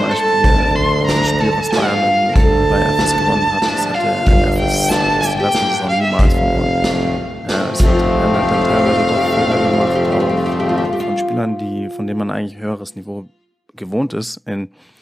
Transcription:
Already playing: accordion F3 A3 D4, violin C5
0.09 oud A4, violin A5
0.44 tuba D2, kick, closed hi-hat
0.58 oud A#4
0.76 violin C6
1.06 accordion F3 D4, oud A#4, violin A#5, snare, closed hi-hat
1.40 oud A4, violin A5
1.71 accordion F3 A3 C4, oud F4, violin F5, snare, closed hi-hat
1.80 oud G4
1.85 oud F4
2.29 oud A#4
2.34 tuba D2, oud A4, violin A5, kick, closed hi-hat
2.99 accordion F3 A3 D4, snare, closed hi-hat
3.62 accordion F3 A3 D4, oud G4, snare, closed hi-hat
3.94 oud F4, violin F5
4.26 tuba G1, kick, closed hi-hat
4.58 violin G5
4.89 accordion G3 A#3 D4, oud A4, violin A5, snare, closed hi-hat
5.21 oud G4, violin G5
5.37 oud G4, violin G5
5.55 accordion G3 A#3 D4, snare, closed hi-hat
5.89 violin F5
6.02 violin E5
6.19 tuba F1, oud F4, violin F5, kick, closed hi-hat
6.83 accordion F3 A3 C4, snare, closed hi-hat
7.48 accordion F3 A3 C4, snare, closed hi-hat
7.79 tuba F1, accordion F3 A3 C4, oud F4, violin F5, kick, crash
7.86 oud G4
7.95 oud F4
8.34 oud G4
8.43 oud F4
8.54 oud G4
8.61 oud F4
8.70 oud G4
8.79 oud F4
8.85 oud G4
8.93 oud F4
8.99 oud G4
9.07 oud F4
9.16 oud G4
9.24 oud F4
9.32 oud G4
9.42 oud F4
9.51 oud G4
9.57 oud F4
9.64 oud G4
9.73 oud F4
9.81 oud G4
9.87 oud F4
9.95 oud G4
10.05 oud F4
10.12 oud G4
10.20 oud F4
10.29 oud G4
10.37 oud F4
10.46 oud G4
10.52 oud F4
10.60 oud G4
10.69 oud F4
10.78 oud G4
10.85 oud F4
10.93 oud G4
11.00 oud F4

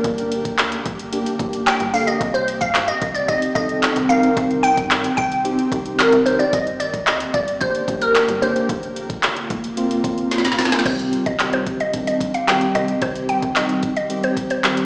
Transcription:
Already playing: ambient pad D3 A#3 G4, tine electric piano A#3 D4 A#4, synth pluck A#4
0.04 fm bass G1, kick, closed hi-hat
0.18 closed hi-hat
0.32 closed hi-hat
0.45 fm bass D2, kick, closed hi-hat
0.58 snare, clap, closed hi-hat
0.72 closed hi-hat
0.86 fm bass G1, kick, closed hi-hat
0.99 closed hi-hat
1.12 tine electric piano A#3 D4 G4, closed hi-hat
1.26 closed hi-hat
1.39 fm bass G1, tine electric piano A#3 D4 G4, kick, closed hi-hat
1.53 closed hi-hat
1.67 synth pluck G5, snare, clap, closed hi-hat
1.80 fm bass G1, closed hi-hat
1.94 tine electric piano A#3 D4 A4, synth pluck F5, open hi-hat
2.07 tine electric piano A#3 D4 G4, synth pluck D#5, closed hi-hat
2.21 fm bass C2, ambient pad D#3 C4, kick, closed hi-hat
2.34 synth pluck C5, closed hi-hat
2.48 closed hi-hat
2.61 fm bass G2, synth pluck F5, kick, closed hi-hat
2.75 snare, clap, closed hi-hat
2.88 synth pluck D#5, closed hi-hat
3.02 fm bass C2, kick, closed hi-hat
3.15 synth pluck D5, closed hi-hat
3.28 tine electric piano C4 D#4 G4, synth pluck D#5, kick, closed hi-hat
3.42 closed hi-hat
3.55 fm bass C2, tine electric piano C4 D#4 A4, synth pluck D#5, kick, closed hi-hat
3.69 closed hi-hat
3.83 snare, clap, closed hi-hat
3.96 fm bass C2, closed hi-hat
4.09 tine electric piano C4 D#4 A#4, synth pluck F5, closed hi-hat
4.23 tine electric piano C4 D#4 A#4, closed hi-hat
4.37 fm bass C2, kick, closed hi-hat
4.51 closed hi-hat
4.63 synth pluck G5, closed hi-hat
4.77 fm bass G2, kick, closed hi-hat
4.91 snare, clap, closed hi-hat
5.04 closed hi-hat
5.17 fm bass C2, synth pluck G5, kick, closed hi-hat
5.32 closed hi-hat
5.45 tine electric piano C4 D#4 G4, closed hi-hat
5.59 closed hi-hat
5.72 fm bass C2, tine electric piano C4 D#4 G4, kick, closed hi-hat
5.86 closed hi-hat
5.99 synth pluck A#4, snare, clap, closed hi-hat
6.12 fm bass C2, closed hi-hat
6.26 tine electric piano C4 D#4 A#4, synth pluck C5, closed hi-hat
6.39 tine electric piano C4 D#4 G4, synth pluck D5, closed hi-hat
6.53 fm bass G1, ambient pad D3 A#3 G4, synth pluck D#5, kick, closed hi-hat
6.67 closed hi-hat
6.80 synth pluck D5, closed hi-hat
6.94 fm bass D2, kick, closed hi-hat
7.07 synth pluck D#5, snare, clap, closed hi-hat
7.20 closed hi-hat
7.34 fm bass G1, synth pluck D5, kick, closed hi-hat
7.48 closed hi-hat
7.61 tine electric piano A#3 D4 G4, synth pluck C5, kick, closed hi-hat
7.75 closed hi-hat
7.88 fm bass G1, tine electric piano A#3 D4 G4, kick, closed hi-hat
8.01 synth pluck A#4, closed hi-hat
8.15 snare, clap, closed hi-hat
8.28 fm bass G1, closed hi-hat
8.42 tine electric piano A#3 D4 G4, synth pluck C5, closed hi-hat
8.55 tine electric piano A#3 D4 G4, closed hi-hat
8.69 fm bass F1, ambient pad C3 F4, kick, closed hi-hat
8.83 closed hi-hat
8.96 closed hi-hat
9.10 fm bass C2, kick, closed hi-hat
9.23 snare, clap, closed hi-hat
9.36 closed hi-hat
9.50 fm bass F1, kick, closed hi-hat
9.64 closed hi-hat
9.77 tine electric piano A#3 C4 F4, closed hi-hat
9.91 closed hi-hat
10.04 fm bass F1, tine electric piano A#3 C4 F4, kick, closed hi-hat
10.18 closed hi-hat
10.31 snare, closed hi-hat
10.38 snare
10.45 fm bass A#1, snare, closed hi-hat
10.52 snare
10.58 tine electric piano A#3 C4 F4, snare, open hi-hat
10.65 snare
10.72 tine electric piano A#3 C4 F4, snare, closed hi-hat
10.79 snare
10.86 fm bass C2, tine electric piano D#3 G3 C4 G4, ambient pad D#3 C4 G4, synth pluck C5, kick, closed hi-hat, crash
10.99 closed hi-hat
11.13 closed hi-hat
11.26 fm bass C2, synth pluck D#5, kick, closed hi-hat
11.39 tine electric piano D#3 G3 C4 G4, snare, clap, closed hi-hat
11.53 synth pluck C5, closed hi-hat
11.67 kick, closed hi-hat
11.80 synth pluck D#5, closed hi-hat
11.93 tine electric piano D#3 G3 C4 D4, kick, closed hi-hat
12.07 synth pluck D#5, closed hi-hat
12.21 kick, closed hi-hat
12.34 synth pluck F5, closed hi-hat
12.47 tine electric piano D#3 G3 C4 G4, synth pluck G5, snare, clap, closed hi-hat
12.61 closed hi-hat
12.75 fm bass C2, synth pluck D#5, closed hi-hat
12.88 closed hi-hat
13.02 fm bass C2, tine electric piano D#3 G3 C4 G4, synth pluck C5, kick, closed hi-hat
13.15 closed hi-hat
13.29 synth pluck G5, closed hi-hat
13.42 fm bass C2, kick, closed hi-hat
13.56 tine electric piano D#3 G3 C4 D#4, synth pluck D#5, snare, clap, closed hi-hat
13.69 closed hi-hat
13.83 kick, closed hi-hat
13.97 synth pluck D#5, closed hi-hat
14.10 tine electric piano D#3 G3 C4 G4, closed hi-hat
14.23 synth pluck C5, closed hi-hat
14.37 kick, closed hi-hat
14.50 synth pluck C5, closed hi-hat
14.64 tine electric piano D#3 G3 C4 G4, snare, clap, closed hi-hat
14.77 closed hi-hat

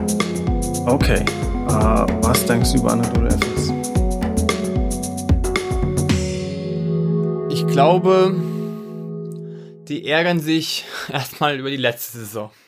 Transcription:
Already playing: ambient pad F#2 D3 C#4 F4 B4
0.08 handpan G#3, shaker
0.20 handpan F3, cross-stick, shaker
0.35 handpan F3, djembe slap, shaker
0.47 handpan B3, kick
0.63 shaker
0.75 shaker
0.89 shaker
1.00 kick, djembe bass
1.15 handpan G#3, djembe slap, shaker
1.27 handpan F4, cross-stick, shaker
1.42 kick, djembe tone, shaker
1.54 handpan B3
1.69 low conga, shaker
1.81 handpan F#3, ambient pad F#3 A5, kick, shaker
1.96 shaker
2.08 handpan A3, djembe slap, djembe tone
2.23 handpan G#3, djembe bass, shaker
2.35 handpan F#3, cross-stick, shaker
2.49 handpan F#3, djembe slap, shaker
2.61 handpan B3, kick
2.77 djembe tone, shaker
2.89 shaker
3.03 djembe slap, shaker
3.15 kick, djembe slap, djembe tone
3.30 handpan G#3, djembe bass, shaker
3.42 handpan F#4, cross-stick, djembe slap, shaker
3.56 djembe tone, low conga, shaker
3.69 handpan B3
3.84 shaker
3.95 ambient pad F#2 D3, handpan F#3, kick, shaker
4.11 shaker
4.21 handpan A3, djembe slap, djembe tone
4.37 handpan G#3, djembe bass, shaker
4.49 handpan F#3, cross-stick, shaker
4.64 handpan F#3, djembe slap, shaker
4.76 handpan B3, kick
4.90 djembe tone, shaker
5.03 shaker
5.18 shaker
5.29 kick, djembe bass
5.44 handpan F#4, djembe slap, shaker
5.56 handpan F#4, cross-stick, shaker
5.71 kick, djembe tone, shaker
5.82 handpan F#3, low conga
5.97 low conga, shaker
6.09 ambient pad E3 A3 F#4 G#4, handpan F#3, snare, floor tom, crash

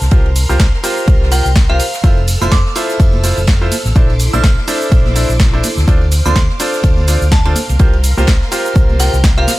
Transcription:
Already playing: string machine A#4 C6 F6
0.01 fingered electric bass C2, snare, shaker
0.11 fingered electric bass C2, upright piano F4 G4 A#4 C5, kick, ride, shaker
0.26 ride
0.36 open hi-hat, ride, shaker
0.49 fingered electric bass C2, upright piano F4 G4 A#4 C5, snare, shaker
0.59 fingered electric bass C2, kick, snare, ride, shaker
0.74 snare
0.84 upright piano F4 G4 A#4 C5, open hi-hat, ride, shaker
0.98 shaker
1.08 fingered electric bass C2, kick, ride, shaker
1.22 snare
1.31 upright piano F4 G4 A#4 C5, synth bell G5, open hi-hat, ride, shaker
1.45 fingered electric bass C2, shaker
1.56 kick, snare, ride, shaker
1.69 fingered electric bass C2, upright piano F4 G4 A#4 C5, synth bell F5, ride
1.80 open hi-hat, ride, shaker
1.93 snare, shaker
2.04 fingered electric bass F1, upright piano E4 F4 A4 C5, string machine A4 E6, kick, ride, tambourine, shaker
2.17 tambourine
2.28 open hi-hat, ride, tambourine, shaker
2.41 fingered electric bass F1, upright piano E4 F4 A4 C5, synth bell C6, tambourine, high conga, shaker
2.51 fingered electric bass F1, synth bell D6, kick, snare, ride, tambourine, shaker
2.66 snare
2.75 upright piano E4 F4 A4 C5, open hi-hat, ride, tambourine, shaker
2.89 snare, tambourine, shaker
3.00 fingered electric bass F1, kick, ride, tambourine, shaker
3.12 tambourine, high conga
3.23 upright piano E4 F4 A4 C5, open hi-hat, ride, tambourine, shaker
3.37 fingered electric bass F1, ride, tambourine, shaker
3.47 kick, snare, ride, tambourine, shaker
3.61 upright piano E4 F4 A4 C5, tambourine
3.72 open hi-hat, ride, tambourine, high conga, shaker
3.85 fingered electric bass A1, snare, tambourine, shaker
3.95 fingered electric bass A#1, upright piano D4 E4 A4 C5, string machine E4 C6 D6, kick, ride, tambourine, shaker
4.10 ride, tambourine
4.19 open hi-hat, ride, tambourine, shaker
4.33 fingered electric bass A#1, upright piano D4 E4 A4 C5, synth bell F6, snare, tambourine, high conga, shaker
4.44 fingered electric bass A#1, kick, snare, ride, tambourine, shaker
4.57 snare
4.67 upright piano D4 E4 A4 C5, open hi-hat, ride, tambourine, shaker
4.81 tambourine, shaker
4.92 fingered electric bass A#1, kick, ride, tambourine, shaker
5.05 snare, tambourine, high conga
5.16 upright piano D4 E4 A4 C5, open hi-hat, ride, tambourine, shaker
5.29 fingered electric bass A#1, tambourine, shaker
5.39 kick, snare, ride, tambourine, shaker
5.53 upright piano D4 E4 A4 C5, ride, tambourine
5.63 open hi-hat, ride, tambourine, high conga, shaker
5.77 fingered electric bass D2, snare, tambourine, shaker
5.88 fingered electric bass D2, upright piano D4 F4 A4 C5, string machine C5 F5 D6, kick, ride, tambourine, shaker
6.01 tambourine
6.12 open hi-hat, ride, tambourine, shaker
6.25 fingered electric bass D2, upright piano D4 F4 A4 C5, synth bell C6, tambourine, high conga, shaker
6.35 fingered electric bass D2, kick, snare, ride, shaker
6.49 snare
6.59 upright piano D4 F4 A4 C5, open hi-hat, ride, tambourine, shaker
6.73 snare, tambourine, shaker
6.83 fingered electric bass D2, kick, ride, tambourine, shaker
6.97 tambourine, high conga
7.08 upright piano D4 F4 A4 C5, open hi-hat, ride, tambourine, shaker
7.21 fingered electric bass D2, tambourine, shaker
7.32 synth bell A5, kick, snare, ride, tambourine, shaker
7.45 upright piano D4 F4 A4 C5, synth bell A5, ride, tambourine
7.56 string machine A#4 C6, open hi-hat, tambourine, high conga, shaker
7.69 fingered electric bass C2, ride, tambourine, shaker
7.79 fingered electric bass C2, upright piano F4 G4 A#4 C5, kick, ride, tambourine, shaker
7.93 ride, tambourine
8.03 open hi-hat, ride, tambourine, shaker
8.17 fingered electric bass C2, upright piano F4 G4 A#4 C5, snare, tambourine, high conga, shaker
8.27 fingered electric bass C2, kick, snare, ride, tambourine, shaker
8.42 snare, tambourine
8.52 upright piano F4 G4 A#4 C5, open hi-hat, ride, tambourine, shaker
8.66 tambourine, shaker
8.75 fingered electric bass C2, kick, ride, tambourine, shaker
8.89 tambourine, high conga
8.99 upright piano F4 G4 A#4 C5, synth bell G5, snare, open hi-hat, ride, tambourine, shaker
9.13 fingered electric bass C2, snare, tambourine, shaker
9.24 kick, snare, ride, tambourine, shaker
9.37 upright piano F4 G4 A#4 C5, synth bell F5, ride, tambourine
9.48 snare, open hi-hat, ride, tambourine, high conga, shaker

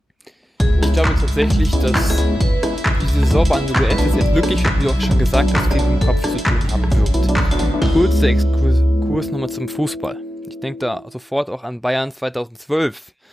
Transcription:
0.60 wobble bass C#2, violin section E4 E5, vibraphone G#4, kick, closed hi-hat
0.83 synth stab G#3 B3 C#4 E4, cross-stick, open hi-hat
0.97 closed hi-hat
1.05 kick, clap
1.20 wobble bass G#1, closed hi-hat
1.28 wobble bass C#2, open hi-hat
1.42 cross-stick
1.50 kick, closed hi-hat
1.65 closed hi-hat
1.73 wobble bass C#2, synth stab G#3 B3 C#4 E4, open hi-hat
1.88 closed hi-hat
1.95 synth stab G#3 B3 C#4 E4, kick, clap
2.10 synth stab G#3 B3 C#4 E4, vibraphone G#4, cross-stick, closed hi-hat
2.18 synth stab G#3 B3 C#4 E4, open hi-hat
2.40 vibraphone B4, kick, closed hi-hat
2.63 synth stab G#3 B3 C#4 E4, cross-stick, open hi-hat
2.78 closed hi-hat
2.86 kick, clap
3.00 wobble bass G#1, closed hi-hat
3.08 wobble bass C#2, open hi-hat
3.23 cross-stick
3.31 synth stab G#3 B3 C#4 E4, kick, closed hi-hat
3.45 closed hi-hat
3.53 synth stab G#3 B3 C#4 E4, open hi-hat
3.68 closed hi-hat
3.76 kick, clap
3.90 wobble bass C#2, synth stab G#3 B3 C#4 E4, vibraphone B4, closed hi-hat
3.98 wobble bass B1, synth stab F#3 A3 B3 D4, open hi-hat
4.13 synth stab F#3 A3 B3 D4
4.21 wobble bass B1, vibraphone D5, kick, closed hi-hat
4.43 synth stab F#3 A3 B3 D4, cross-stick, open hi-hat
4.58 closed hi-hat
4.66 kick, clap
4.81 wobble bass F#1, closed hi-hat
4.88 wobble bass B1, open hi-hat
5.03 cross-stick
5.11 kick, closed hi-hat
5.26 closed hi-hat
5.33 wobble bass B1, synth stab F#3 A3 B3 D4, open hi-hat
5.48 closed hi-hat
5.56 synth stab F#3 A3 B3 D4, kick, clap
5.71 synth stab F#3 A3 B3 C#4, vibraphone D5, cross-stick, closed hi-hat
5.79 synth stab F#3 A3 B3 D4, open hi-hat
6.01 vibraphone A4, kick, closed hi-hat
6.24 synth stab F#3 A3 B3 D4, cross-stick, open hi-hat
6.38 closed hi-hat
6.46 kick, clap
6.61 wobble bass F#1, closed hi-hat
6.69 wobble bass B1, open hi-hat
6.84 cross-stick
6.91 synth stab F#3 A3 B3 C#4, kick, closed hi-hat
7.06 wobble bass B1, closed hi-hat
7.14 wobble bass B1, synth stab F#3 A3 B3 E4, open hi-hat
7.29 synth stab F#3 A3 B3 D4, closed hi-hat
7.37 kick, clap
7.51 synth stab F#3 A3 B3 D4, vibraphone F#4, closed hi-hat
7.59 wobble bass A1, synth stab F#3 A3 B3 D4, open hi-hat
7.74 synth stab F#3 A3 B3 D4
7.82 wobble bass C#2, synth stab G#3 B3 C#4 E4, vibraphone E4, kick, snare, crash

